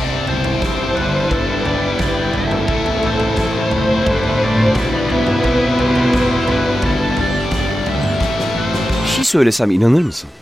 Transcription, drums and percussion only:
0, 0, Header, 1, 2, 480
1, 0, Start_track
1, 0, Tempo, 688863
1, 1871, Time_signature, 4, 2, 24, 8
1, 6431, End_track
2, 0, Start_track
2, 0, Title_t, "Drums"
2, 190, Note_on_c, 9, 43, 69
2, 260, Note_off_c, 9, 43, 0
2, 309, Note_on_c, 9, 43, 82
2, 379, Note_off_c, 9, 43, 0
2, 431, Note_on_c, 9, 47, 66
2, 432, Note_on_c, 9, 36, 102
2, 439, Note_on_c, 9, 38, 68
2, 501, Note_off_c, 9, 47, 0
2, 502, Note_off_c, 9, 36, 0
2, 508, Note_off_c, 9, 38, 0
2, 675, Note_on_c, 9, 43, 62
2, 745, Note_off_c, 9, 43, 0
2, 913, Note_on_c, 9, 36, 92
2, 915, Note_on_c, 9, 43, 73
2, 982, Note_off_c, 9, 36, 0
2, 985, Note_off_c, 9, 43, 0
2, 1153, Note_on_c, 9, 43, 55
2, 1222, Note_off_c, 9, 43, 0
2, 1387, Note_on_c, 9, 43, 75
2, 1390, Note_on_c, 9, 36, 83
2, 1394, Note_on_c, 9, 38, 67
2, 1456, Note_off_c, 9, 43, 0
2, 1460, Note_off_c, 9, 36, 0
2, 1464, Note_off_c, 9, 38, 0
2, 1626, Note_on_c, 9, 43, 64
2, 1696, Note_off_c, 9, 43, 0
2, 1750, Note_on_c, 9, 47, 70
2, 1820, Note_off_c, 9, 47, 0
2, 1868, Note_on_c, 9, 43, 68
2, 1870, Note_on_c, 9, 36, 103
2, 1938, Note_off_c, 9, 43, 0
2, 1939, Note_off_c, 9, 36, 0
2, 1992, Note_on_c, 9, 43, 73
2, 2062, Note_off_c, 9, 43, 0
2, 2110, Note_on_c, 9, 43, 71
2, 2179, Note_off_c, 9, 43, 0
2, 2228, Note_on_c, 9, 43, 71
2, 2297, Note_off_c, 9, 43, 0
2, 2344, Note_on_c, 9, 47, 65
2, 2350, Note_on_c, 9, 36, 105
2, 2352, Note_on_c, 9, 38, 72
2, 2414, Note_off_c, 9, 47, 0
2, 2419, Note_off_c, 9, 36, 0
2, 2422, Note_off_c, 9, 38, 0
2, 2587, Note_on_c, 9, 43, 70
2, 2657, Note_off_c, 9, 43, 0
2, 2832, Note_on_c, 9, 36, 101
2, 2835, Note_on_c, 9, 43, 75
2, 2835, Note_on_c, 9, 47, 70
2, 2902, Note_off_c, 9, 36, 0
2, 2904, Note_off_c, 9, 43, 0
2, 2904, Note_off_c, 9, 47, 0
2, 2950, Note_on_c, 9, 43, 59
2, 3019, Note_off_c, 9, 43, 0
2, 3310, Note_on_c, 9, 43, 70
2, 3313, Note_on_c, 9, 36, 102
2, 3317, Note_on_c, 9, 38, 70
2, 3379, Note_off_c, 9, 43, 0
2, 3383, Note_off_c, 9, 36, 0
2, 3387, Note_off_c, 9, 38, 0
2, 3554, Note_on_c, 9, 43, 63
2, 3624, Note_off_c, 9, 43, 0
2, 3669, Note_on_c, 9, 47, 66
2, 3739, Note_off_c, 9, 47, 0
2, 3788, Note_on_c, 9, 43, 70
2, 3792, Note_on_c, 9, 36, 91
2, 3858, Note_off_c, 9, 43, 0
2, 3862, Note_off_c, 9, 36, 0
2, 4034, Note_on_c, 9, 43, 61
2, 4103, Note_off_c, 9, 43, 0
2, 4149, Note_on_c, 9, 43, 72
2, 4218, Note_off_c, 9, 43, 0
2, 4274, Note_on_c, 9, 47, 69
2, 4275, Note_on_c, 9, 36, 104
2, 4281, Note_on_c, 9, 38, 65
2, 4343, Note_off_c, 9, 47, 0
2, 4345, Note_off_c, 9, 36, 0
2, 4351, Note_off_c, 9, 38, 0
2, 4512, Note_on_c, 9, 43, 72
2, 4582, Note_off_c, 9, 43, 0
2, 4753, Note_on_c, 9, 43, 76
2, 4756, Note_on_c, 9, 36, 92
2, 4823, Note_off_c, 9, 43, 0
2, 4826, Note_off_c, 9, 36, 0
2, 4994, Note_on_c, 9, 43, 69
2, 5064, Note_off_c, 9, 43, 0
2, 5235, Note_on_c, 9, 43, 65
2, 5238, Note_on_c, 9, 36, 97
2, 5242, Note_on_c, 9, 38, 67
2, 5304, Note_off_c, 9, 43, 0
2, 5308, Note_off_c, 9, 36, 0
2, 5312, Note_off_c, 9, 38, 0
2, 5479, Note_on_c, 9, 43, 72
2, 5548, Note_off_c, 9, 43, 0
2, 5597, Note_on_c, 9, 47, 70
2, 5667, Note_off_c, 9, 47, 0
2, 5718, Note_on_c, 9, 36, 95
2, 5725, Note_on_c, 9, 38, 48
2, 5787, Note_off_c, 9, 36, 0
2, 5795, Note_off_c, 9, 38, 0
2, 5849, Note_on_c, 9, 38, 47
2, 5919, Note_off_c, 9, 38, 0
2, 6088, Note_on_c, 9, 38, 49
2, 6158, Note_off_c, 9, 38, 0
2, 6198, Note_on_c, 9, 36, 98
2, 6208, Note_on_c, 9, 38, 56
2, 6267, Note_off_c, 9, 36, 0
2, 6278, Note_off_c, 9, 38, 0
2, 6431, End_track
0, 0, End_of_file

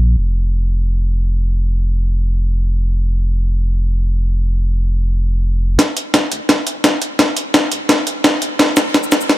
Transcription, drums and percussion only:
0, 0, Header, 1, 2, 480
1, 0, Start_track
1, 0, Key_signature, -2, "major"
1, 0, Tempo, 350877
1, 239, Time_signature, 4, 2, 24, 8
1, 12820, End_track
2, 0, Start_track
2, 0, Title_t, "Drums"
2, 7918, Note_on_c, 9, 36, 86
2, 7920, Note_on_c, 9, 38, 49
2, 7920, Note_on_c, 9, 42, 92
2, 8054, Note_off_c, 9, 36, 0
2, 8057, Note_off_c, 9, 38, 0
2, 8057, Note_off_c, 9, 42, 0
2, 8162, Note_on_c, 9, 42, 65
2, 8298, Note_off_c, 9, 42, 0
2, 8397, Note_on_c, 9, 36, 100
2, 8398, Note_on_c, 9, 38, 50
2, 8398, Note_on_c, 9, 42, 97
2, 8534, Note_off_c, 9, 36, 0
2, 8535, Note_off_c, 9, 38, 0
2, 8535, Note_off_c, 9, 42, 0
2, 8640, Note_on_c, 9, 42, 69
2, 8777, Note_off_c, 9, 42, 0
2, 8878, Note_on_c, 9, 36, 97
2, 8880, Note_on_c, 9, 38, 51
2, 8880, Note_on_c, 9, 42, 98
2, 9015, Note_off_c, 9, 36, 0
2, 9017, Note_off_c, 9, 38, 0
2, 9017, Note_off_c, 9, 42, 0
2, 9120, Note_on_c, 9, 42, 68
2, 9256, Note_off_c, 9, 42, 0
2, 9357, Note_on_c, 9, 36, 94
2, 9358, Note_on_c, 9, 38, 53
2, 9358, Note_on_c, 9, 42, 92
2, 9494, Note_off_c, 9, 36, 0
2, 9494, Note_off_c, 9, 38, 0
2, 9494, Note_off_c, 9, 42, 0
2, 9598, Note_on_c, 9, 42, 66
2, 9734, Note_off_c, 9, 42, 0
2, 9836, Note_on_c, 9, 36, 91
2, 9837, Note_on_c, 9, 38, 59
2, 9837, Note_on_c, 9, 42, 95
2, 9973, Note_off_c, 9, 36, 0
2, 9974, Note_off_c, 9, 38, 0
2, 9974, Note_off_c, 9, 42, 0
2, 10076, Note_on_c, 9, 42, 66
2, 10213, Note_off_c, 9, 42, 0
2, 10316, Note_on_c, 9, 36, 99
2, 10317, Note_on_c, 9, 38, 62
2, 10317, Note_on_c, 9, 42, 90
2, 10452, Note_off_c, 9, 36, 0
2, 10453, Note_off_c, 9, 38, 0
2, 10453, Note_off_c, 9, 42, 0
2, 10555, Note_on_c, 9, 42, 67
2, 10692, Note_off_c, 9, 42, 0
2, 10795, Note_on_c, 9, 36, 94
2, 10795, Note_on_c, 9, 38, 67
2, 10795, Note_on_c, 9, 42, 89
2, 10932, Note_off_c, 9, 36, 0
2, 10932, Note_off_c, 9, 38, 0
2, 10932, Note_off_c, 9, 42, 0
2, 11037, Note_on_c, 9, 42, 67
2, 11174, Note_off_c, 9, 42, 0
2, 11275, Note_on_c, 9, 36, 95
2, 11276, Note_on_c, 9, 38, 65
2, 11276, Note_on_c, 9, 42, 85
2, 11412, Note_off_c, 9, 36, 0
2, 11413, Note_off_c, 9, 38, 0
2, 11413, Note_off_c, 9, 42, 0
2, 11516, Note_on_c, 9, 42, 66
2, 11653, Note_off_c, 9, 42, 0
2, 11754, Note_on_c, 9, 36, 91
2, 11758, Note_on_c, 9, 38, 75
2, 11758, Note_on_c, 9, 42, 89
2, 11891, Note_off_c, 9, 36, 0
2, 11895, Note_off_c, 9, 38, 0
2, 11895, Note_off_c, 9, 42, 0
2, 11995, Note_on_c, 9, 38, 74
2, 11995, Note_on_c, 9, 42, 64
2, 11995, Note_on_c, 9, 69, 59
2, 12132, Note_off_c, 9, 38, 0
2, 12132, Note_off_c, 9, 42, 0
2, 12132, Note_off_c, 9, 69, 0
2, 12235, Note_on_c, 9, 36, 100
2, 12236, Note_on_c, 9, 38, 80
2, 12236, Note_on_c, 9, 42, 89
2, 12360, Note_on_c, 9, 69, 26
2, 12372, Note_off_c, 9, 36, 0
2, 12373, Note_off_c, 9, 38, 0
2, 12373, Note_off_c, 9, 42, 0
2, 12478, Note_off_c, 9, 69, 0
2, 12478, Note_on_c, 9, 38, 81
2, 12478, Note_on_c, 9, 42, 68
2, 12478, Note_on_c, 9, 69, 58
2, 12600, Note_off_c, 9, 69, 0
2, 12600, Note_on_c, 9, 69, 26
2, 12614, Note_off_c, 9, 38, 0
2, 12614, Note_off_c, 9, 42, 0
2, 12714, Note_on_c, 9, 36, 101
2, 12716, Note_on_c, 9, 38, 81
2, 12716, Note_on_c, 9, 42, 92
2, 12737, Note_off_c, 9, 69, 0
2, 12820, Note_off_c, 9, 36, 0
2, 12820, Note_off_c, 9, 38, 0
2, 12820, Note_off_c, 9, 42, 0
2, 12820, End_track
0, 0, End_of_file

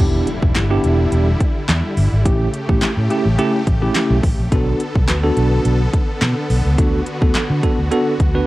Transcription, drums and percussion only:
0, 0, Header, 1, 2, 480
1, 0, Start_track
1, 0, Tempo, 566038
1, 1912, Time_signature, 4, 2, 24, 8
1, 7175, End_track
2, 0, Start_track
2, 0, Title_t, "Drums"
2, 230, Note_on_c, 9, 42, 91
2, 315, Note_off_c, 9, 42, 0
2, 361, Note_on_c, 9, 36, 100
2, 446, Note_off_c, 9, 36, 0
2, 469, Note_on_c, 9, 38, 91
2, 471, Note_on_c, 9, 39, 107
2, 472, Note_on_c, 9, 42, 84
2, 474, Note_off_c, 9, 39, 0
2, 474, Note_on_c, 9, 39, 101
2, 554, Note_off_c, 9, 38, 0
2, 556, Note_off_c, 9, 42, 0
2, 559, Note_off_c, 9, 39, 0
2, 712, Note_on_c, 9, 42, 76
2, 797, Note_off_c, 9, 42, 0
2, 951, Note_on_c, 9, 42, 89
2, 1036, Note_off_c, 9, 42, 0
2, 1192, Note_on_c, 9, 42, 84
2, 1193, Note_on_c, 9, 36, 97
2, 1277, Note_off_c, 9, 36, 0
2, 1277, Note_off_c, 9, 42, 0
2, 1430, Note_on_c, 9, 38, 101
2, 1433, Note_on_c, 9, 39, 91
2, 1434, Note_on_c, 9, 42, 93
2, 1515, Note_off_c, 9, 38, 0
2, 1518, Note_off_c, 9, 39, 0
2, 1518, Note_off_c, 9, 42, 0
2, 1672, Note_on_c, 9, 46, 83
2, 1757, Note_off_c, 9, 46, 0
2, 1912, Note_on_c, 9, 36, 109
2, 1913, Note_on_c, 9, 42, 100
2, 1997, Note_off_c, 9, 36, 0
2, 1997, Note_off_c, 9, 42, 0
2, 2150, Note_on_c, 9, 42, 95
2, 2235, Note_off_c, 9, 42, 0
2, 2281, Note_on_c, 9, 36, 99
2, 2366, Note_off_c, 9, 36, 0
2, 2389, Note_on_c, 9, 38, 91
2, 2392, Note_on_c, 9, 39, 109
2, 2392, Note_on_c, 9, 42, 81
2, 2394, Note_off_c, 9, 39, 0
2, 2394, Note_on_c, 9, 39, 102
2, 2474, Note_off_c, 9, 38, 0
2, 2477, Note_off_c, 9, 42, 0
2, 2479, Note_off_c, 9, 39, 0
2, 2632, Note_on_c, 9, 42, 76
2, 2717, Note_off_c, 9, 42, 0
2, 2871, Note_on_c, 9, 42, 89
2, 2956, Note_off_c, 9, 42, 0
2, 3112, Note_on_c, 9, 42, 86
2, 3113, Note_on_c, 9, 36, 100
2, 3197, Note_off_c, 9, 36, 0
2, 3197, Note_off_c, 9, 42, 0
2, 3350, Note_on_c, 9, 38, 95
2, 3353, Note_on_c, 9, 39, 122
2, 3353, Note_on_c, 9, 42, 97
2, 3354, Note_off_c, 9, 39, 0
2, 3354, Note_on_c, 9, 39, 93
2, 3435, Note_off_c, 9, 38, 0
2, 3438, Note_off_c, 9, 39, 0
2, 3438, Note_off_c, 9, 42, 0
2, 3591, Note_on_c, 9, 36, 98
2, 3592, Note_on_c, 9, 46, 86
2, 3675, Note_off_c, 9, 36, 0
2, 3676, Note_off_c, 9, 46, 0
2, 3832, Note_on_c, 9, 36, 109
2, 3833, Note_on_c, 9, 42, 97
2, 3917, Note_off_c, 9, 36, 0
2, 3917, Note_off_c, 9, 42, 0
2, 4070, Note_on_c, 9, 42, 96
2, 4155, Note_off_c, 9, 42, 0
2, 4201, Note_on_c, 9, 36, 102
2, 4286, Note_off_c, 9, 36, 0
2, 4310, Note_on_c, 9, 38, 87
2, 4312, Note_on_c, 9, 39, 102
2, 4312, Note_on_c, 9, 42, 80
2, 4314, Note_off_c, 9, 39, 0
2, 4314, Note_on_c, 9, 39, 100
2, 4394, Note_off_c, 9, 38, 0
2, 4397, Note_off_c, 9, 42, 0
2, 4399, Note_off_c, 9, 39, 0
2, 4552, Note_on_c, 9, 42, 76
2, 4637, Note_off_c, 9, 42, 0
2, 4792, Note_on_c, 9, 42, 90
2, 4876, Note_off_c, 9, 42, 0
2, 5032, Note_on_c, 9, 42, 90
2, 5033, Note_on_c, 9, 36, 102
2, 5117, Note_off_c, 9, 42, 0
2, 5118, Note_off_c, 9, 36, 0
2, 5271, Note_on_c, 9, 38, 103
2, 5274, Note_on_c, 9, 39, 91
2, 5274, Note_on_c, 9, 42, 93
2, 5356, Note_off_c, 9, 38, 0
2, 5359, Note_off_c, 9, 39, 0
2, 5359, Note_off_c, 9, 42, 0
2, 5512, Note_on_c, 9, 46, 84
2, 5597, Note_off_c, 9, 46, 0
2, 5753, Note_on_c, 9, 36, 111
2, 5753, Note_on_c, 9, 42, 98
2, 5838, Note_off_c, 9, 36, 0
2, 5838, Note_off_c, 9, 42, 0
2, 5991, Note_on_c, 9, 42, 92
2, 6075, Note_off_c, 9, 42, 0
2, 6121, Note_on_c, 9, 36, 104
2, 6206, Note_off_c, 9, 36, 0
2, 6229, Note_on_c, 9, 38, 86
2, 6232, Note_on_c, 9, 39, 110
2, 6232, Note_on_c, 9, 42, 86
2, 6234, Note_off_c, 9, 39, 0
2, 6234, Note_on_c, 9, 39, 97
2, 6314, Note_off_c, 9, 38, 0
2, 6317, Note_off_c, 9, 42, 0
2, 6319, Note_off_c, 9, 39, 0
2, 6472, Note_on_c, 9, 36, 83
2, 6473, Note_on_c, 9, 42, 75
2, 6556, Note_off_c, 9, 36, 0
2, 6558, Note_off_c, 9, 42, 0
2, 6712, Note_on_c, 9, 42, 86
2, 6797, Note_off_c, 9, 42, 0
2, 6952, Note_on_c, 9, 42, 89
2, 6953, Note_on_c, 9, 36, 98
2, 7037, Note_off_c, 9, 42, 0
2, 7038, Note_off_c, 9, 36, 0
2, 7175, End_track
0, 0, End_of_file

